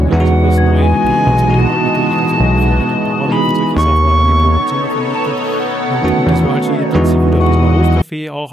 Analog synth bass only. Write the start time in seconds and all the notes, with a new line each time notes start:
0.12 E2
1.03 B1
1.26 B1
2.40 B1
3.76 D#2
6.03 E2
6.26 E2
6.94 E2